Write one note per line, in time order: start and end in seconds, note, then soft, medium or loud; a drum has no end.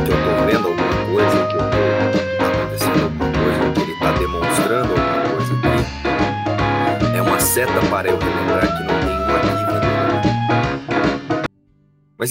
0.10 0.33 D#2 medium
0.10 0.42 G#2 medium
0.10 0.43 F#3 medium
0.10 0.43 C4 loud
0.10 0.43 D#4 medium
0.10 0.19 A#4 medium
0.10 0.21 C5 medium
0.10 0.51 D#5 medium
0.10 kick loud
0.10 ride medium
0.37 0.48 D#2 medium
0.37 0.44 C4 medium
0.37 0.45 F#4 medium
0.37 0.45 A#4 medium
0.37 snare soft
0.37 ride medium
0.51 0.73 F2 medium
0.51 0.65 G#4 medium
0.51 snare loud
0.51 ride medium
0.66 0.94 F4 medium
0.78 0.89 F2 medium
0.78 1.00 G#2 medium
0.78 1.00 F#3 medium
0.78 0.85 C4 medium
0.78 1.00 C4 medium
0.78 1.00 D#4 loud
0.78 0.85 F#4 medium
0.78 0.86 A#4 medium
0.78 snare soft
0.78 ride medium
0.91 1.14 G#2 medium
0.91 1.18 A#4 medium
0.91 kick loud
0.91 snare soft
0.91 ride medium
1.18 1.30 G#2 medium
1.18 1.41 G#2 medium
1.18 1.41 F#3 medium
1.18 1.41 C4 medium
1.18 1.40 D#4 medium
1.18 1.22 F#4 soft
1.18 1.22 A#4 soft
1.18 1.28 A#4 medium
1.18 1.28 C5 medium
1.18 1.76 D#5 medium
1.18 snare soft
1.18 ride medium
1.25 1.32 C4 medium
1.25 1.32 F#4 medium
1.25 1.32 A#4 medium
1.32 snare loud
1.32 ride medium
1.59 1.70 G#2 medium
1.59 1.66 C4 medium
1.59 1.66 F#4 medium
1.59 1.66 A#4 medium
1.59 kick medium
1.59 snare soft
1.59 ride medium
1.72 1.94 G#2 medium
1.72 2.04 G#2 medium
1.72 2.04 F#3 medium
1.72 2.04 C4 medium
1.72 2.04 D#4 medium
1.72 2.92 C5 loud
1.72 kick loud
1.72 ride medium
1.99 2.10 G#2 medium
1.99 2.06 C4 medium
1.99 2.07 F#4 medium
1.99 2.07 A#4 medium
1.99 snare soft
1.99 ride medium
2.13 2.35 F#2 medium
2.13 snare loud
2.13 ride medium
2.39 2.51 F#2 medium
2.39 2.62 G#2 medium
2.39 2.62 F#3 medium
2.39 2.46 C4 loud
2.39 2.62 C4 medium
2.39 2.62 D#4 loud
2.39 2.47 F#4 medium
2.39 2.47 A#4 loud
2.39 snare soft
2.39 ride medium
2.53 2.86 G#1 loud
2.53 kick loud
2.53 ride medium
2.80 3.03 G#2 medium
2.80 3.03 F#3 medium
2.80 3.03 C4 medium
2.80 3.03 D#4 loud
2.80 2.84 F#4 soft
2.80 2.84 G#4 medium
2.80 snare soft
2.80 ride medium
2.86 2.93 C4 medium
2.86 2.94 F#4 medium
2.86 2.94 A#4 medium
2.94 3.16 D#2 loud
2.94 snare loud
2.94 ride medium
3.20 3.32 D#2 medium
3.20 3.27 C4 medium
3.20 3.28 F#4 medium
3.20 3.28 A#4 medium
3.20 kick medium
3.20 snare soft
3.20 ride medium
3.34 3.57 D#2 medium
3.34 3.66 G#2 medium
3.34 3.66 F#3 medium
3.34 3.66 C4 medium
3.34 3.66 D#4 loud
3.34 kick loud
3.34 ride medium
3.60 3.73 D#2 medium
3.60 3.68 C4 medium
3.60 3.68 F#4 medium
3.60 3.68 A#4 loud
3.60 snare soft
3.60 ride medium
3.75 3.97 F2 medium
3.75 4.19 B5 medium
3.75 snare loud
3.75 ride medium
4.00 4.13 D#2 medium
4.00 4.16 G#2 medium
4.00 4.16 F#3 medium
4.00 4.08 C4 medium
4.00 4.16 C4 loud
4.00 4.16 D#4 loud
4.00 4.09 F#4 medium
4.00 4.09 A#4 medium
4.00 ride medium
4.04 snare soft
4.16 4.38 C#2 loud
4.16 4.45 C#6 medium
4.16 kick loud
4.16 ride medium
4.41 4.54 C#3 medium
4.41 4.65 C#3 medium
4.41 4.65 G#3 medium
4.41 4.65 B3 loud
4.41 4.45 F4 soft
4.41 4.64 F4 loud
4.41 4.46 B4 soft
4.41 4.56 B5 medium
4.41 snare soft
4.41 ride medium
4.49 4.56 D#4 medium
4.49 4.56 F4 medium
4.49 4.56 B4 medium
4.56 4.78 C#3 medium
4.56 4.85 E5 medium
4.56 snare loud
4.56 ride medium
4.83 4.94 C#3 medium
4.83 4.90 D#4 medium
4.83 4.90 F4 medium
4.83 4.90 B4 medium
4.83 4.96 C#5 medium
4.83 kick medium
4.83 snare soft
4.83 ride medium
4.96 5.28 C#3 medium
4.96 5.19 C#3 medium
4.96 5.28 G#3 medium
4.96 5.28 B3 medium
4.96 5.28 F4 medium
4.96 5.23 E5 medium
4.96 kick loud
4.96 ride medium
5.23 5.35 C#3 medium
5.23 5.30 D#4 medium
5.23 5.31 F4 medium
5.23 5.31 B4 medium
5.23 5.37 C#5 medium
5.23 snare soft
5.23 ride medium
5.37 5.60 B2 medium
5.37 5.77 C#5 medium
5.37 snare medium
5.51 mid tom medium
5.63 5.79 B2 medium
5.63 5.78 C#3 medium
5.63 5.78 G#3 medium
5.63 5.78 B3 medium
5.63 5.71 D#4 medium
5.63 5.77 F4 loud
5.63 5.72 F4 medium
5.63 5.72 C#5 medium
5.63 floor tom loud
5.78 6.10 C#2 medium
5.78 kick medium
5.78 crash loud
6.05 6.27 C#3 medium
6.05 6.27 G#3 medium
6.05 6.27 B3 medium
6.05 6.08 F4 soft
6.05 6.26 F4 medium
6.05 6.09 B4 medium
6.05 snare soft
6.05 ride medium
6.11 6.18 D#4 medium
6.11 6.18 F4 medium
6.11 6.19 B4 medium
6.18 6.41 G#2 medium
6.18 6.49 G#5 medium
6.18 kick medium
6.18 snare loud
6.18 ride medium
6.45 6.56 G#2 medium
6.45 6.52 D#4 medium
6.45 6.53 F4 medium
6.45 6.53 C#5 medium
6.45 6.63 F5 medium
6.45 snare soft
6.45 ride medium
6.58 6.81 G#2 medium
6.58 6.90 C#3 medium
6.58 6.90 G#3 medium
6.58 6.90 B3 medium
6.58 6.90 F4 loud
6.58 6.90 G#5 medium
6.58 kick medium
6.58 ride medium
6.86 6.97 G#2 medium
6.86 6.93 D#4 medium
6.86 6.93 F4 medium
6.86 6.93 B4 medium
6.86 7.04 F5 medium
6.86 snare soft
6.86 ride medium
7.00 7.22 A#2 medium
7.00 7.27 D#5 medium
7.00 kick medium
7.00 snare loud
7.00 ride medium
7.25 7.37 F2 medium
7.25 7.41 C#3 medium
7.25 7.40 G#3 medium
7.25 7.40 B3 medium
7.25 7.33 D#4 medium
7.25 7.33 F4 medium
7.25 7.40 F4 loud
7.25 7.33 B4 medium
7.25 snare soft
7.25 ride medium
7.29 7.41 C#5 medium
7.40 7.62 F#1 loud
7.40 7.68 A#4 medium
7.40 kick medium
7.40 ride medium
7.66 7.78 F#2 medium
7.66 7.89 F#3 medium
7.66 7.89 C#4 medium
7.66 7.89 E4 medium
7.66 7.70 G#4 soft
7.66 7.70 A#4 soft
7.66 7.89 A#4 medium
7.66 snare soft
7.66 ride medium
7.72 7.80 E4 medium
7.72 7.80 G#4 medium
7.72 7.80 A#4 medium
7.81 8.03 F#2 medium
7.81 kick medium
7.81 snare loud
7.81 ride medium
8.07 8.19 F#2 medium
8.07 8.14 E4 medium
8.07 8.14 G#4 medium
8.07 8.14 A#4 loud
8.07 snare soft
8.07 ride medium
8.21 8.43 F#2 medium
8.21 8.52 F#3 medium
8.21 8.52 C#4 medium
8.21 8.52 E4 loud
8.21 8.53 A#4 loud
8.21 kick medium
8.21 ride medium
8.47 8.59 F#2 medium
8.47 8.54 E4 medium
8.47 8.54 G#4 medium
8.47 8.55 A#4 medium
8.47 8.79 E5 medium
8.47 snare soft
8.47 ride medium
8.61 8.84 E2 medium
8.61 kick medium
8.61 snare loud
8.61 ride medium
8.77 9.02 F#5 medium
8.88 9.00 E2 medium
8.88 9.02 F#3 medium
8.88 9.02 C#4 medium
8.88 8.95 E4 medium
8.88 9.02 E4 loud
8.88 8.95 G#4 medium
8.88 9.02 A#4 loud
8.88 8.95 A#4 medium
8.88 snare soft
8.88 ride medium
9.01 9.34 C#2 loud
9.01 kick medium
9.01 ride medium
9.06 9.17 E5 medium
9.19 9.69 E5 medium
9.27 9.51 C#3 medium
9.27 9.51 G#3 medium
9.27 9.50 B3 loud
9.27 9.31 F4 soft
9.27 9.50 F4 medium
9.27 9.32 B4 medium
9.27 snare soft
9.27 ride medium
9.34 9.41 D#4 medium
9.34 9.42 F4 medium
9.34 9.42 B4 medium
9.42 9.64 G#2 medium
9.42 kick medium
9.42 snare loud
9.42 ride medium
9.67 9.80 G#2 medium
9.67 9.75 D#4 medium
9.67 9.75 F4 medium
9.67 9.75 B4 medium
9.67 ride medium
9.71 10.10 E5 medium
9.71 snare soft
9.82 10.05 G#2 medium
9.82 10.14 C#3 medium
9.82 10.14 G#3 medium
9.82 10.14 B3 medium
9.82 10.14 F4 medium
9.82 kick medium
9.82 snare soft
9.82 ride medium
10.07 10.20 G#2 medium
10.07 10.15 D#4 medium
10.07 10.15 F4 medium
10.07 10.16 B4 medium
10.07 ride medium
10.11 10.37 G#5 medium
10.11 snare soft
10.23 10.45 A#2 medium
10.23 kick medium
10.23 snare loud
10.23 ride medium
10.40 10.60 G#5 loud
10.48 10.61 A#2 medium
10.48 10.72 C#3 medium
10.48 10.72 G#3 medium
10.48 10.72 B3 medium
10.48 10.56 D#4 medium
10.48 10.56 F4 medium
10.48 10.72 F4 loud
10.48 10.57 B4 medium
10.48 snare soft
10.48 ride medium
10.63 10.85 C#3 loud
10.63 kick medium
10.63 snare soft
10.63 ride medium
10.88 11.01 C#3 medium
10.88 11.13 C#3 medium
10.88 11.13 G#3 medium
10.88 11.12 B3 medium
10.88 10.93 F4 medium
10.88 11.12 F4 medium
10.88 10.93 B4 medium
10.88 snare soft
10.88 ride medium
10.96 11.03 D#4 medium
10.96 11.03 F4 medium
10.96 11.04 B4 medium
11.03 11.26 C#3 medium
11.03 kick medium
11.03 snare loud
11.03 ride medium
11.30 11.41 C#3 medium
11.30 11.37 D#4 medium
11.30 11.37 F4 medium
11.30 11.38 B4 medium
11.30 snare soft
11.30 ride medium